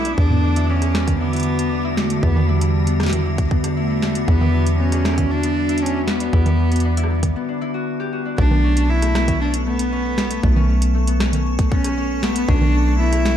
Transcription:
Already playing: acid bass B1, ambient pad D3 B3 A4, harp A3 B3 F#4, cello E4, synth texture D6
0.05 harp D4, closed hi-hat
0.18 acid bass E2, ambient pad D3 G3 F#4, cello D4, kick
0.31 harp B3, low conga
0.43 harp D4
0.56 harp E4, closed hi-hat
0.69 cello C#4, harp E4
0.82 cross-stick, closed hi-hat
0.95 harp B3, cross-stick, snare
1.08 harp D4, kick, closed hi-hat, low conga
1.20 cello B3, harp E4
1.33 harp E4, closed hi-hat
1.36 closed hi-hat
1.40 closed hi-hat
1.43 closed hi-hat
1.59 harp B3, closed hi-hat
1.72 harp D4
1.85 harp E4
1.97 cello A3, harp E4, snare
2.10 closed hi-hat
2.23 acid bass E2, harp B3, cello B3, kick
2.36 harp D4, low conga
2.49 cello G3, harp E4
2.61 harp E4, closed hi-hat
2.87 harp B3, closed hi-hat
3.00 harp D4, cross-stick, snare
3.03 snare
3.06 snare
3.10 harp E4, snare, closed hi-hat, low conga
3.26 harp E4
3.38 kick, closed hi-hat
3.51 harp B3, kick
3.64 harp D4, cross-stick, closed hi-hat
3.77 cello A3, harp E4
3.90 harp E4
4.02 snare
4.15 harp B3, closed hi-hat
4.28 acid bass E2, cello B3, harp D4, kick
4.41 harp E4, low conga
4.54 harp E4
4.67 closed hi-hat
4.79 harp B3, cello C#4
4.92 harp D4, cross-stick, closed hi-hat
5.05 harp E4, cross-stick, snare
5.09 cross-stick
5.14 cross-stick
5.18 harp E4, kick, closed hi-hat, low conga
5.31 cello D4
5.43 harp B3, closed hi-hat
5.56 harp D4
5.69 harp E4, closed hi-hat
5.78 closed hi-hat
5.82 cello C#4, harp E4
5.86 closed hi-hat
6.08 harp B3, cello B3, snare
6.20 harp D4, closed hi-hat
6.33 acid bass E2, harp E4, kick
6.46 harp E4, closed hi-hat, low conga
6.72 harp B3, closed hi-hat
6.76 closed hi-hat
6.80 closed hi-hat
6.85 harp D4
6.97 harp E4, closed hi-hat
7.04 cross-stick
7.10 harp E4
7.23 kick, closed hi-hat, low conga
7.36 harp B3
7.49 harp D4
7.61 harp E4
7.74 harp F#4
8.00 harp G4
8.13 harp F#4
8.25 harp D4
8.38 acid bass B1, harp A3, cello D4, ambient pad A4 C#6, kick
8.51 harp B3, low conga
8.64 harp C#4
8.77 harp C#4, closed hi-hat
8.90 cello E4
9.02 harp A3, cross-stick, closed hi-hat
9.15 harp B3, cross-stick, snare
9.28 harp C#4, kick, closed hi-hat, low conga
9.41 harp C#4, cello D4
9.54 closed hi-hat
9.67 harp A3, cello B3
9.79 harp B3, closed hi-hat
9.92 harp C#4
10.05 harp C#4
10.18 snare
10.31 harp A3, closed hi-hat
10.43 acid bass B1, cello A3, harp B3, kick
10.56 harp C#4, low conga
10.69 harp C#4
10.82 closed hi-hat
10.95 harp A3
11.07 harp B3, closed hi-hat
11.20 harp C#4, cross-stick, snare
11.33 harp C#4, closed hi-hat, low conga
11.59 harp A3, kick, closed hi-hat
11.72 harp B3, cello C#4, kick
11.84 harp C#4, cross-stick, closed hi-hat
11.97 harp C#4
12.23 harp A3, cello B3, snare
12.36 harp B3, closed hi-hat
12.48 acid bass B1, harp C#4, cello D4, kick
12.61 harp C#4, low conga
12.87 harp A3
13.00 harp B3, cello E4
13.13 harp C#4, cross-stick, closed hi-hat
13.25 harp C#4, snare

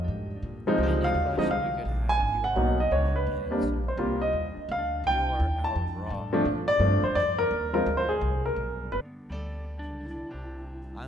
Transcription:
Already playing: grand piano D#5
0.08 upright bass G#2
0.43 upright bass A#2
0.67 grand piano F3 G#3 C4 D#4
0.78 upright bass C#2
1.04 grand piano F5
1.14 upright bass D#2
1.37 grand piano F3 G#3 C4 D#4 D#5, muted upright bass stroke
1.50 upright bass C2, grand piano F5
1.85 upright bass A#1
2.09 grand piano G#5
2.20 upright bass G#1
2.44 grand piano F#5
2.56 upright bass B1, grand piano F#3 A#3 B3 D#4
2.80 grand piano D#5
2.91 upright bass C#2, grand piano C#5
3.16 grand piano B4
3.27 upright bass D#2
3.50 grand piano G3 A#3 C4 D4
3.62 upright bass A#1
3.88 grand piano C5
3.97 upright bass C2, grand piano G3 A#3 C4 F4
4.22 grand piano D#5
4.33 upright bass D#2
4.57 muted upright bass stroke
4.69 upright bass D2, grand piano F5
5.04 upright bass C2, grand piano G5
5.40 upright bass D#2
5.64 grand piano A5
5.75 upright bass F2
6.10 upright bass A2
6.33 grand piano F3 A3 C4 D4
6.45 upright bass A#2
6.68 grand piano D5
6.79 upright bass G2, grand piano F3 A3 C4 D4
7.03 grand piano C5, muted upright bass stroke
7.15 upright bass F2, grand piano D5
7.38 grand piano A#4
7.51 upright bass D#2
7.73 grand piano F3 G#3 C4 F4 A#4
7.86 upright bass D2
7.97 grand piano C5
8.09 grand piano G#4
8.21 upright bass C2
8.46 grand piano A#4
8.56 upright bass B1
8.92 upright bass G1, grand piano B4

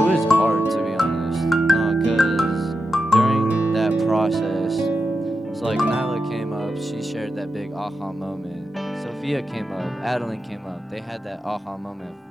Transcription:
Already playing: nylon-string guitar A2 E3 A3, string section A3 E4 C#5, music box A5 C#6
0.31 nylon-string guitar E4, music box C#6
0.65 nylon-string guitar C#4
0.99 nylon-string guitar E2, music box E6
1.34 nylon-string guitar E3
1.52 music box F6
1.69 nylon-string guitar G3, music box G6
2.04 nylon-string guitar A#3
2.19 music box F6 G6
2.39 nylon-string guitar G3, music box E6
2.93 music box D6
3.12 nylon-string guitar A2, music box C#6
3.50 nylon-string guitar E3
3.91 nylon-string guitar C#4
4.34 nylon-string guitar E4
4.78 nylon-string guitar C#4
5.65 nylon-string guitar D3
5.70 nylon-string guitar A3
5.76 nylon-string guitar F4, music box D6
5.82 nylon-string guitar D5
5.87 nylon-string guitar E5
5.93 nylon-string guitar A5

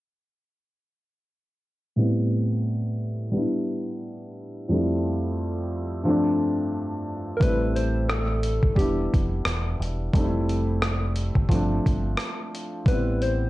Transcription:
1.96 felt piano A2 G3 B3 C4
2.01 felt piano E4
3.31 felt piano G3 B3 D4
3.37 felt piano E4
4.68 felt piano F2 G3 A3 C4
4.74 felt piano E4
6.03 felt piano G2 F3 A3 C4
6.09 felt piano D4
7.37 felt piano G3, soft synth lead A#4
7.41 fingered electric bass A1, felt piano A3 C4 E4, soft synth lead B4, kick, closed hi-hat
7.76 soft synth lead C5, closed hi-hat
8.09 soft synth lead A4, cross-stick, closed hi-hat
8.43 closed hi-hat
8.63 fingered electric bass G1, kick
8.75 fingered electric bass E1, felt piano G3 B3 D4, soft synth lead G4, kick, closed hi-hat
8.80 felt piano E4
9.14 fingered electric bass F1, kick, closed hi-hat
9.45 fingered electric bass E1, cross-stick, closed hi-hat
9.79 fingered electric bass E1, closed hi-hat
10.13 fingered electric bass F1, felt piano G3 A3 C4, kick, closed hi-hat
10.18 felt piano D#4
10.25 felt piano E4
10.49 closed hi-hat
10.82 cross-stick, closed hi-hat
11.16 closed hi-hat
11.35 fingered electric bass G1, kick
11.49 fingered electric bass G1, felt piano F3 A3 C4, kick, closed hi-hat
11.54 felt piano D4
11.86 fingered electric bass G1, kick, closed hi-hat
12.17 cross-stick, closed hi-hat
12.55 closed hi-hat
12.86 fingered electric bass A1, felt piano G3 B3, soft synth lead B4, kick, closed hi-hat
12.90 felt piano C4 E4
13.22 soft synth lead C5, closed hi-hat

